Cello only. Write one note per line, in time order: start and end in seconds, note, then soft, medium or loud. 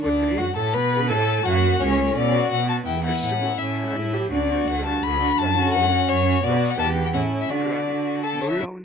0.03 0.40 D2 medium
0.38 0.56 F#2 medium
0.57 0.76 A2 medium
0.74 1.11 B2 medium
1.10 1.44 A2 medium
1.45 1.80 F#2 medium
1.80 2.15 C#2 medium
2.16 2.47 B2 medium
2.51 2.83 B2 medium
2.86 3.18 E2 medium
3.23 3.55 A2 medium
3.60 3.92 A2 medium
3.96 4.28 A2 medium
4.32 4.63 D2 medium
4.68 4.99 D2 medium
5.03 5.34 D2 medium
5.39 5.70 F#2 medium
5.74 6.05 F#2 medium
6.09 6.40 F#2 medium
6.44 6.77 B2 medium
6.79 7.16 E2 medium
7.15 7.49 A2 medium
7.50 8.39 D3 soft
8.60 8.67 A2 medium